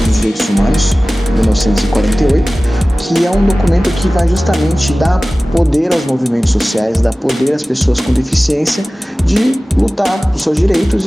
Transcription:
<<
  \new Staff \with { instrumentName = "Analog synth pad" } { \time 4/4 \key ees \minor \tempo 4 = 174 << { <ees' bes' ges''>1~ | <ees' bes' ges''>1~ | <ees' bes' ges''>1~ | <ees' bes' ges''>1~ |
<ees' bes' ges''>1~ | <ees' bes' ges''>1 | r1 | r1 | } \\ { f''1~ | f''1~ | f''1 | ees''1~ |
ees''1~ | ees''1 | r1 | r1 | } >> }
  \new Staff \with { instrumentName = "Detuned saw bass" } { \clef bass \time 4/4 \key ees \minor ees,,8 r4 ees,,8 ges,,4. f,,8~ | f,,2.~ f,,8 bes,,8 | ees,,8 r4 ees,,8 ges,,4. bes,,8~ | bes,,8 ees,4 des,4 ees,,4 ees,,8 |
r1 | r1 | r1 | r1 | }
  \new DrumStaff \with { instrumentName = "Drums" } \drummode { \time 4/4 <cymc hh bd cymr>16 hh16 <hh cymr>8 <hh cymr sn>8 <hh cymr>8 <hh cymr>8 <hh bd cymr>8 <hh cymr sn>16 <hh sn>16 <hh cymr>16 sn16 | <hh bd cymr>16 hh16 <hh cymr>8 <hh cymr sn>8 <hh cymr sn>16 <cymr sn>32 <cymr sn>32 <hh cymr>8 <hh bd cymr>16 cymr16 <hh cymr sn>16 <hh bd cymr>16 <hh cymr sn>16 sn16 | <hh bd>16 hh16 hh8 <hh sn>8 hh8 hh8 <hh bd>8 <hh sn>16 hh16 hh8 | <hh bd>16 hh16 hh8 <hh sn>8 hh8 hh8 <hh bd>8 <hh sn>16 <hh bd>16 hh8 |
<hh bd>16 hh16 hh8 <hh sn>8 hh8 hh8 <hh bd>8 <hh sn>16 hh16 hh8 | <hh bd>16 hh16 hh8 <hh sn>8 hh8 hh8 <hh bd>8 <hh sn>16 <hh bd>16 hh8 | <hh bd>16 hh16 hh8 <hh sn>8 hh8 hh8 <hh bd>8 <hh sn>16 hh16 hh8 | <hh bd>16 hh16 hh8 <hh sn>8 <hh bd>8 hh8 <hh bd>8 <hh sn>16 <hh bd>16 hh8 | }
>>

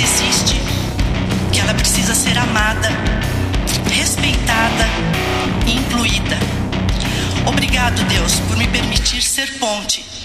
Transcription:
<<
  \new Staff \with { instrumentName = "Distorted electric guitar" } { \clef bass \time 4/4 \key b \minor \tempo 4 = 94 <b,, fis, b,>8 <b,, fis,>16 <b,, fis,>16 <b,, fis,>8 <b,, fis,>16 <b,, fis,>16 <b,, fis,>8 <b,, fis,>16 <b,, fis,>16 <b,, fis,>8 <b,, fis,>16 <b,, fis,>16 | <b,, fis,>8 <b,, fis,>16 <b,, fis,>16 <b,, fis,>8 <b,, fis,>16 <b,, fis,>16 <b,, fis,>8 <b,, fis,>16 <b,, fis,>16 <d, a, d>8 <a, e a>16 <a, e>16 | <b,, fis, b,>8 <b,, fis,>16 <b,, fis,>16 <b,, fis,>8 <b,, fis,>16 <b,, fis,>16 <b,, fis,>8 <b,, fis,>16 <b,, fis,>16 <b,, fis,>8 <b,, fis,>16 <b,, fis,>16 | <b,, fis,>8 <b,, fis,>16 <b,, fis,>16 <b,, fis,>8 <b,, fis,>16 <b,, fis,>16 r2 | }
  \new Staff \with { instrumentName = "Distorted electric guitar" } { \clef bass \time 4/4 \key b \minor <b,, fis, b,>8 <b,, fis,>16 <b,, fis,>16 <b,, fis,>8 <b,, fis,>16 <b,, fis,>16 <b,, fis,>8 <b,, fis,>16 <b,, fis,>16 <b,, fis,>8 <b,, fis,>16 <b,, fis,>16 | <b,, fis,>8 <b,, fis,>16 <b,, fis,>16 <b,, fis,>8 <b,, fis,>16 <b,, fis,>16 <b,, fis,>8 <b,, fis,>16 <b,, fis,>16 <d, a, d>8 <a, e a>16 <a, e>16 | <b,, fis, b,>8 <b,, fis,>16 <b,, fis,>16 <b,, fis,>8 <b,, fis,>16 <b,, fis,>16 <b,, fis,>8 <b,, fis,>16 <b,, fis,>16 <b,, fis,>8 <b,, fis,>16 <b,, fis,>16 | <b,, fis,>8 <b,, fis,>16 <b,, fis,>16 <b,, fis,>8 <b,, fis,>16 <b,, fis,>16 r2 | }
  \new Staff \with { instrumentName = "Picked electric bass" } { \clef bass \time 4/4 \key b \minor b,,,8 a,,8 b,,,8 b,,,8 b,,,8 b,,,8 b,,,8 b,,,8 | b,,,8 a,,8 b,,,8 b,,,8 b,,,8 b,,,8 d,,8 a,,8 | b,,,8 a,,8 b,,,8 b,,,8 b,,,8 b,,,8 b,,,8 b,,,8 | b,,,8 a,,8 b,,,8 fis,,8 r2 | }
  \new DrumStaff \with { instrumentName = "Drums" } \drummode { \time 4/4 hho8. bd16 hho8 bd8 <hho sn>8. bd16 hho4 | <hho bd>8. bd16 hho8 bd8 <hho sn>8. bd16 hho8 bd8 | hho8. bd16 hho8 bd8 <hho sn>8. bd16 hho4 | <hho bd>8. bd16 hho8 bd8 <cymc bd>4 r4 | }
>>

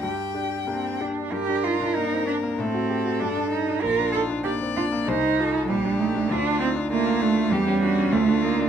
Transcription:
<<
  \new Staff \with { instrumentName = "Violin" } { \time 2/4 \key g \minor \tempo 4 = 96 g''4. r8 | bes'2 | a'2 | f'4 d''4 |
c''8 a'8 g'4 | f'4 f'4 | g'8 fis'8 f'4 | }
  \new Staff \with { instrumentName = "Cello" } { \time 2/4 \key g \minor g'4 c'8 d'8 | g'8 f'8 ees'8 d'8 | c'4 d'8 ees'8 | bes'8 a'8 g'8 f'8 |
ees'4 g8 a8 | d'8 c'8 bes8 a8 | g4 a8 bes8 | }
  \new Staff \with { instrumentName = "Grand piano" } { \time 2/4 \key g \minor g,8 <d' g'>8 <bes d' g'>8 <d' g'>8 | g,16 d'16 ees'16 d'16 bes16 c'16 d'16 bes16 | a,16 fis'16 g'16 fis'16 g,16 d'16 ees'16 d'16 | bes,,16 d'16 ees'16 d'16 bes16 c'16 d'16 bes16 |
c,16 ees'16 f'16 ees'16 bes,,16 d'16 ees'16 d'16 | d,16 d'16 ees'16 d'16 a16 bes16 d'16 a16 | e,16 cis'16 d'16 cis'16 d,16 d'16 ees'16 d'16 | }
>>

